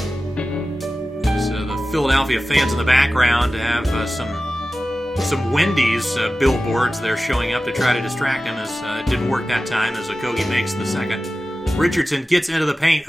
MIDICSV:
0, 0, Header, 1, 7, 480
1, 0, Start_track
1, 0, Tempo, 868307
1, 2133, Time_signature, 12, 3, 24, 8
1, 6637, End_track
2, 0, Start_track
2, 0, Title_t, "Upright piano"
2, 0, Program_c, 0, 0
2, 0, Note_on_c, 0, 71, 77
2, 0, Note_on_c, 0, 80, 100
2, 190, Note_off_c, 0, 71, 0
2, 192, Note_off_c, 0, 80, 0
2, 454, Note_on_c, 0, 74, 78
2, 685, Note_off_c, 0, 74, 0
2, 701, Note_on_c, 0, 79, 99
2, 929, Note_off_c, 0, 79, 0
2, 939, Note_on_c, 0, 83, 78
2, 1402, Note_off_c, 0, 83, 0
2, 1419, Note_on_c, 0, 83, 96
2, 1648, Note_off_c, 0, 83, 0
2, 6637, End_track
3, 0, Start_track
3, 0, Title_t, "Harmonica"
3, 0, Program_c, 1, 22
3, 2144, Note_on_c, 1, 76, 66
3, 2372, Note_off_c, 1, 76, 0
3, 2391, Note_on_c, 1, 74, 68
3, 2617, Note_on_c, 1, 71, 73
3, 2625, Note_off_c, 1, 74, 0
3, 2848, Note_off_c, 1, 71, 0
3, 2861, Note_on_c, 1, 67, 62
3, 3091, Note_off_c, 1, 67, 0
3, 3103, Note_on_c, 1, 74, 64
3, 3332, Note_off_c, 1, 74, 0
3, 3340, Note_on_c, 1, 71, 62
3, 3570, Note_off_c, 1, 71, 0
3, 3583, Note_on_c, 1, 67, 64
3, 3828, Note_on_c, 1, 64, 65
3, 3837, Note_off_c, 1, 67, 0
3, 4070, Note_on_c, 1, 71, 63
3, 4079, Note_off_c, 1, 64, 0
3, 4296, Note_off_c, 1, 71, 0
3, 4319, Note_on_c, 1, 67, 69
3, 4558, Note_on_c, 1, 64, 86
3, 4567, Note_off_c, 1, 67, 0
3, 4801, Note_on_c, 1, 62, 71
3, 4809, Note_off_c, 1, 64, 0
3, 5021, Note_off_c, 1, 62, 0
3, 5033, Note_on_c, 1, 62, 51
3, 5033, Note_on_c, 1, 66, 51
3, 5033, Note_on_c, 1, 69, 73
3, 5072, Note_off_c, 1, 66, 0
3, 5082, Note_off_c, 1, 62, 0
3, 5257, Note_off_c, 1, 69, 0
3, 5275, Note_on_c, 1, 62, 69
3, 5275, Note_on_c, 1, 66, 69
3, 5275, Note_on_c, 1, 69, 98
3, 5309, Note_off_c, 1, 66, 0
3, 5312, Note_off_c, 1, 62, 0
3, 6637, Note_off_c, 1, 69, 0
3, 6637, End_track
4, 0, Start_track
4, 0, Title_t, "Tonewheel organ"
4, 0, Program_c, 2, 16
4, 0, Note_on_c, 2, 56, 60
4, 0, Note_on_c, 2, 62, 53
4, 0, Note_on_c, 2, 66, 65
4, 0, Note_on_c, 2, 74, 57
4, 677, Note_off_c, 2, 56, 0
4, 680, Note_off_c, 2, 62, 0
4, 680, Note_off_c, 2, 66, 0
4, 682, Note_off_c, 2, 74, 0
4, 688, Note_on_c, 2, 73, 61
4, 692, Note_on_c, 2, 63, 72
4, 693, Note_on_c, 2, 68, 70
4, 698, Note_on_c, 2, 57, 70
4, 1959, Note_off_c, 2, 57, 0
4, 1966, Note_on_c, 2, 57, 42
4, 1986, Note_on_c, 2, 59, 47
4, 1995, Note_on_c, 2, 60, 44
4, 2013, Note_on_c, 2, 62, 40
4, 2028, Note_on_c, 2, 64, 47
4, 2044, Note_on_c, 2, 65, 39
4, 2066, Note_on_c, 2, 67, 44
4, 2078, Note_on_c, 2, 69, 42
4, 2083, Note_on_c, 2, 71, 47
4, 2106, Note_on_c, 2, 72, 47
4, 2107, Note_off_c, 2, 57, 0
4, 2117, Note_off_c, 2, 59, 0
4, 2117, Note_off_c, 2, 73, 0
4, 2119, Note_off_c, 2, 63, 0
4, 2120, Note_off_c, 2, 68, 0
4, 2122, Note_off_c, 2, 60, 0
4, 2122, Note_on_c, 2, 74, 46
4, 2128, Note_off_c, 2, 62, 0
4, 2135, Note_on_c, 2, 56, 43
4, 2135, Note_on_c, 2, 62, 48
4, 2138, Note_off_c, 2, 64, 0
4, 2143, Note_on_c, 2, 78, 48
4, 2146, Note_off_c, 2, 65, 0
4, 2157, Note_off_c, 2, 67, 0
4, 2163, Note_off_c, 2, 69, 0
4, 2166, Note_off_c, 2, 71, 0
4, 2177, Note_off_c, 2, 72, 0
4, 4994, Note_off_c, 2, 56, 0
4, 4994, Note_off_c, 2, 62, 0
4, 4995, Note_off_c, 2, 74, 0
4, 4998, Note_off_c, 2, 78, 0
4, 5024, Note_on_c, 2, 61, 52
4, 5028, Note_on_c, 2, 66, 47
4, 5028, Note_on_c, 2, 71, 52
4, 5029, Note_on_c, 2, 55, 50
4, 6637, Note_off_c, 2, 55, 0
4, 6637, Note_off_c, 2, 61, 0
4, 6637, Note_off_c, 2, 66, 0
4, 6637, Note_off_c, 2, 71, 0
4, 6637, End_track
5, 0, Start_track
5, 0, Title_t, "Clean electric guitar"
5, 0, Program_c, 3, 27
5, 0, Note_on_c, 3, 62, 40
5, 0, Note_on_c, 3, 68, 44
5, 0, Note_on_c, 3, 73, 51
5, 108, Note_off_c, 3, 73, 0
5, 113, Note_off_c, 3, 68, 0
5, 115, Note_off_c, 3, 62, 0
5, 202, Note_on_c, 3, 52, 66
5, 205, Note_on_c, 3, 62, 76
5, 212, Note_on_c, 3, 68, 68
5, 218, Note_on_c, 3, 73, 76
5, 350, Note_off_c, 3, 52, 0
5, 351, Note_off_c, 3, 62, 0
5, 355, Note_off_c, 3, 68, 0
5, 358, Note_off_c, 3, 73, 0
5, 684, Note_on_c, 3, 47, 73
5, 685, Note_on_c, 3, 57, 75
5, 695, Note_on_c, 3, 63, 81
5, 695, Note_on_c, 3, 68, 93
5, 832, Note_off_c, 3, 47, 0
5, 832, Note_off_c, 3, 57, 0
5, 837, Note_off_c, 3, 63, 0
5, 837, Note_off_c, 3, 68, 0
5, 1404, Note_on_c, 3, 68, 50
5, 1412, Note_on_c, 3, 63, 48
5, 1421, Note_on_c, 3, 57, 38
5, 1552, Note_off_c, 3, 68, 0
5, 1556, Note_off_c, 3, 63, 0
5, 1561, Note_off_c, 3, 57, 0
5, 2135, Note_on_c, 3, 52, 54
5, 2137, Note_on_c, 3, 62, 63
5, 2137, Note_on_c, 3, 68, 69
5, 2145, Note_on_c, 3, 73, 62
5, 2278, Note_off_c, 3, 52, 0
5, 2279, Note_off_c, 3, 62, 0
5, 2279, Note_off_c, 3, 68, 0
5, 2283, Note_off_c, 3, 73, 0
5, 2844, Note_on_c, 3, 73, 39
5, 2853, Note_on_c, 3, 68, 36
5, 2859, Note_on_c, 3, 62, 29
5, 2993, Note_off_c, 3, 73, 0
5, 2997, Note_off_c, 3, 68, 0
5, 3000, Note_off_c, 3, 62, 0
5, 3083, Note_on_c, 3, 52, 50
5, 3089, Note_on_c, 3, 62, 50
5, 3091, Note_on_c, 3, 68, 54
5, 3096, Note_on_c, 3, 73, 57
5, 3233, Note_off_c, 3, 52, 0
5, 3236, Note_off_c, 3, 62, 0
5, 3237, Note_off_c, 3, 68, 0
5, 3239, Note_off_c, 3, 73, 0
5, 3566, Note_on_c, 3, 52, 60
5, 3570, Note_on_c, 3, 62, 64
5, 3572, Note_on_c, 3, 68, 70
5, 3578, Note_on_c, 3, 73, 77
5, 3714, Note_off_c, 3, 52, 0
5, 3717, Note_off_c, 3, 62, 0
5, 3718, Note_off_c, 3, 68, 0
5, 3720, Note_off_c, 3, 73, 0
5, 4280, Note_on_c, 3, 73, 43
5, 4288, Note_on_c, 3, 68, 40
5, 4293, Note_on_c, 3, 62, 34
5, 4431, Note_off_c, 3, 73, 0
5, 4435, Note_off_c, 3, 68, 0
5, 4438, Note_off_c, 3, 62, 0
5, 5011, Note_on_c, 3, 45, 61
5, 5013, Note_on_c, 3, 61, 69
5, 5016, Note_on_c, 3, 55, 67
5, 5023, Note_on_c, 3, 66, 63
5, 5157, Note_off_c, 3, 45, 0
5, 5158, Note_off_c, 3, 61, 0
5, 5159, Note_off_c, 3, 55, 0
5, 5163, Note_off_c, 3, 66, 0
5, 5727, Note_on_c, 3, 66, 41
5, 5735, Note_on_c, 3, 61, 40
5, 5743, Note_on_c, 3, 55, 34
5, 5874, Note_off_c, 3, 66, 0
5, 5879, Note_off_c, 3, 61, 0
5, 5882, Note_off_c, 3, 55, 0
5, 5955, Note_on_c, 3, 45, 59
5, 5961, Note_on_c, 3, 55, 59
5, 5966, Note_on_c, 3, 61, 62
5, 5971, Note_on_c, 3, 66, 67
5, 6108, Note_off_c, 3, 45, 0
5, 6111, Note_off_c, 3, 55, 0
5, 6114, Note_off_c, 3, 61, 0
5, 6116, Note_off_c, 3, 66, 0
5, 6443, Note_on_c, 3, 45, 77
5, 6445, Note_on_c, 3, 55, 70
5, 6446, Note_on_c, 3, 61, 79
5, 6452, Note_on_c, 3, 66, 85
5, 6592, Note_off_c, 3, 45, 0
5, 6593, Note_off_c, 3, 55, 0
5, 6593, Note_off_c, 3, 61, 0
5, 6596, Note_off_c, 3, 66, 0
5, 6637, End_track
6, 0, Start_track
6, 0, Title_t, "Fingered electric bass"
6, 0, Program_c, 4, 33
6, 0, Note_on_c, 4, 30, 90
6, 670, Note_off_c, 4, 30, 0
6, 686, Note_on_c, 4, 35, 77
6, 1388, Note_off_c, 4, 35, 0
6, 1403, Note_on_c, 4, 39, 94
6, 2107, Note_off_c, 4, 39, 0
6, 2128, Note_on_c, 4, 40, 68
6, 2830, Note_off_c, 4, 40, 0
6, 2850, Note_on_c, 4, 42, 71
6, 3551, Note_off_c, 4, 42, 0
6, 3575, Note_on_c, 4, 44, 60
6, 4274, Note_off_c, 4, 44, 0
6, 4297, Note_on_c, 4, 47, 78
6, 4995, Note_off_c, 4, 47, 0
6, 5013, Note_on_c, 4, 45, 70
6, 5712, Note_off_c, 4, 45, 0
6, 5737, Note_on_c, 4, 43, 75
6, 6433, Note_off_c, 4, 43, 0
6, 6451, Note_on_c, 4, 40, 66
6, 6637, Note_off_c, 4, 40, 0
6, 6637, End_track
7, 0, Start_track
7, 0, Title_t, "Drums"
7, 444, Note_on_c, 9, 42, 51
7, 499, Note_off_c, 9, 42, 0
7, 684, Note_on_c, 9, 36, 79
7, 684, Note_on_c, 9, 42, 78
7, 739, Note_off_c, 9, 36, 0
7, 740, Note_off_c, 9, 42, 0
7, 1165, Note_on_c, 9, 36, 74
7, 1168, Note_on_c, 9, 42, 59
7, 1220, Note_off_c, 9, 36, 0
7, 1223, Note_off_c, 9, 42, 0
7, 1404, Note_on_c, 9, 42, 76
7, 1418, Note_on_c, 9, 38, 107
7, 1459, Note_off_c, 9, 42, 0
7, 1473, Note_off_c, 9, 38, 0
7, 1886, Note_on_c, 9, 36, 72
7, 1886, Note_on_c, 9, 42, 60
7, 1942, Note_off_c, 9, 36, 0
7, 1942, Note_off_c, 9, 42, 0
7, 2127, Note_on_c, 9, 36, 79
7, 2128, Note_on_c, 9, 42, 69
7, 2182, Note_off_c, 9, 36, 0
7, 2183, Note_off_c, 9, 42, 0
7, 2610, Note_on_c, 9, 42, 44
7, 2665, Note_off_c, 9, 42, 0
7, 2853, Note_on_c, 9, 42, 64
7, 2867, Note_on_c, 9, 38, 80
7, 2908, Note_off_c, 9, 42, 0
7, 2922, Note_off_c, 9, 38, 0
7, 3334, Note_on_c, 9, 42, 49
7, 3389, Note_off_c, 9, 42, 0
7, 3571, Note_on_c, 9, 36, 74
7, 3571, Note_on_c, 9, 42, 69
7, 3626, Note_off_c, 9, 36, 0
7, 3626, Note_off_c, 9, 42, 0
7, 4051, Note_on_c, 9, 36, 64
7, 4051, Note_on_c, 9, 42, 47
7, 4106, Note_off_c, 9, 42, 0
7, 4107, Note_off_c, 9, 36, 0
7, 4292, Note_on_c, 9, 42, 67
7, 4306, Note_on_c, 9, 38, 91
7, 4347, Note_off_c, 9, 42, 0
7, 4361, Note_off_c, 9, 38, 0
7, 4779, Note_on_c, 9, 42, 45
7, 4794, Note_on_c, 9, 38, 25
7, 4835, Note_off_c, 9, 42, 0
7, 4849, Note_off_c, 9, 38, 0
7, 5013, Note_on_c, 9, 36, 84
7, 5013, Note_on_c, 9, 42, 67
7, 5069, Note_off_c, 9, 36, 0
7, 5069, Note_off_c, 9, 42, 0
7, 5496, Note_on_c, 9, 42, 46
7, 5551, Note_off_c, 9, 42, 0
7, 5729, Note_on_c, 9, 42, 63
7, 5743, Note_on_c, 9, 38, 79
7, 5784, Note_off_c, 9, 42, 0
7, 5798, Note_off_c, 9, 38, 0
7, 6212, Note_on_c, 9, 42, 51
7, 6268, Note_off_c, 9, 42, 0
7, 6450, Note_on_c, 9, 36, 70
7, 6451, Note_on_c, 9, 42, 81
7, 6505, Note_off_c, 9, 36, 0
7, 6507, Note_off_c, 9, 42, 0
7, 6637, End_track
0, 0, End_of_file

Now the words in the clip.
As uh, the Philadelphia fans in the background have uh, some some Wendy's uh, billboards they're showing up to try to distract him. As it didn't work that time, as Okogie makes the second. Richardson gets into the paint.